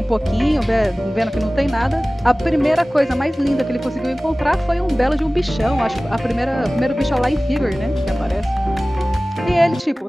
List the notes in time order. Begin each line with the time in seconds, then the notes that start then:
Already playing: G1 G3 C4 F4 A#4 C5 D5
0.21 E5
0.26 G1 G3 C4 F4 A#4 D5 F5, ride
0.49 snare
0.62 hi-hat pedal, ride
0.84 ride
0.97 A1 G3 C4 F4 A#4 D5
1.20 ride
1.33 A#1 F3 A#3 D#4 G#4 C5 D#5, ride
1.68 F5, hi-hat pedal, ride
1.91 G5, ride
2.04 A1 F5, ride
2.39 A#1 C3 G3 F4 A#4 C5, ride
2.62 snare
2.75 hi-hat pedal, ride
2.98 ride
3.10 F2 C#5, hi-hat pedal, ride
3.33 ride
3.45 A#1 F3 A#3 D#4 G#4 C5 D#5, ride
3.82 hi-hat pedal, ride
4.05 F5, ride
4.18 D#5, ride
4.29 C2
4.41 G#1
4.53 G1 F5, ride
4.89 E3 A3 D4 G4 B4, hi-hat pedal, ride
5.12 ride
5.25 mid tom
5.36 mid tom
5.47 F3 A#3 D#4 A4 D5, mid tom
5.60 C2 G5, kick, crash
5.82 muted upright bass stroke
5.95 A1 C3 F3 A#3 D#4 A4 F5, hi-hat pedal, ride
6.18 ride
6.30 A#1, ride
6.34 F5
6.53 F3 A#3 D#4 A4 D5
6.66 C2 D5, ride
6.88 muted upright bass stroke
7.01 A1 D#3 A3 D4 G4 C5, hi-hat pedal, ride
7.23 ride
7.36 A#1
7.59 D3 G3 C4 F4 G4
7.71 C2 D5, ride
7.95 snare
8.07 A1 D#3 A3 D4 G4 C5 F5, hi-hat pedal, ride
8.30 kick, ride
8.42 A#1 G5, ride
8.65 D3 G3 C4 F4 G4
8.78 C2 A5, ride
9.01 ride
9.14 G2, hi-hat pedal, ride
9.36 C3 F3 A#3 D#4 A4, ride
9.48 A2, mid tom
9.61 mid tom
9.73 snare